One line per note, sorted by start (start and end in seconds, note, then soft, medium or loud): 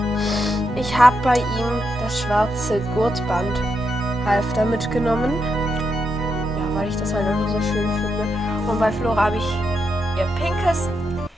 0.00 0.62 G#1 medium
0.00 0.62 G#2 medium
0.00 0.14 B4 medium
0.16 0.27 G#4 medium
0.29 0.40 D#4 medium
0.42 0.53 D#3 medium
0.55 0.65 D#4 medium
0.68 2.69 B1 medium
0.68 2.69 B2 medium
0.81 0.92 B3 medium
0.93 1.05 D#4 medium
1.06 1.17 G#4 medium
1.19 1.30 B4 medium
1.31 1.42 D#5 medium
1.43 1.55 B4 medium
1.56 1.68 G#5 medium
1.69 1.81 D#5 medium
1.82 1.93 G#5 medium
1.95 2.06 D#5 medium
2.08 2.19 B4 medium
2.21 2.33 G#4 medium
2.33 2.45 D#4 medium
2.46 2.58 B3 medium
2.59 2.70 D#4 medium
2.72 4.73 B1 medium
2.72 4.73 B2 medium
2.85 2.96 F#3 medium
2.99 3.10 D#4 medium
3.11 3.22 F#4 medium
3.24 3.35 B4 medium
3.36 3.48 D#5 medium
3.49 3.61 B4 medium
3.62 3.73 F#5 loud
3.75 3.86 D#5 medium
3.88 3.99 F#5 medium
4.00 4.12 D#5 medium
4.13 4.24 B4 medium
4.25 4.37 F#4 medium
4.38 4.50 D#4 medium
4.51 4.63 F#3 medium
4.64 4.75 D#4 medium
4.76 6.77 D#1 medium
4.76 6.77 D#2 medium
4.89 5.01 D#3 medium
5.02 5.14 D#4 medium
5.15 5.27 F#4 medium
5.29 5.40 B4 medium
5.41 5.52 D#5 medium
5.53 5.65 B4 medium
5.66 5.78 F#5 loud
5.79 5.90 D#5 medium
5.92 6.03 F#5 medium
6.05 6.16 D#5 medium
6.19 6.29 B4 medium
6.30 6.42 F#4 medium
6.44 6.55 D#4 medium
6.57 6.68 D#3 medium
6.69 6.80 D#4 medium
6.82 8.82 G#1 medium
6.82 8.82 G#2 medium
6.95 7.06 D#3 medium
7.07 7.18 D#4 medium
7.20 7.31 G#4 medium
7.33 7.44 C5 medium
7.47 7.57 D#5 medium
7.59 7.70 C5 medium
7.72 7.82 G#5 loud
7.84 7.95 D#5 medium
7.97 8.08 G#5 medium
8.10 8.21 D#5 medium
8.23 8.34 C5 medium
8.35 8.46 G#4 medium
8.47 8.59 D#4 medium
8.61 8.72 D#3 medium
8.74 8.84 D#4 medium
8.86 10.87 F1 medium
8.86 10.87 F2 medium
8.99 9.10 C3 medium
9.11 9.22 D#4 medium
9.24 9.35 G#4 medium
9.37 9.48 C5 medium
9.50 9.61 F5 medium
9.63 9.74 D#5 medium
9.75 9.87 G#5 loud
9.88 9.99 D#5 medium
10.01 10.12 G#5 medium
10.15 10.26 D#5 medium
10.27 10.38 F5 medium
10.40 10.51 C5 medium
10.51 10.63 G#4 medium
10.66 10.77 D#4 medium
10.79 10.89 C3 medium
10.91 11.27 F1 medium
10.91 11.27 F2 medium
11.04 11.16 F3 medium
11.18 11.27 D4 medium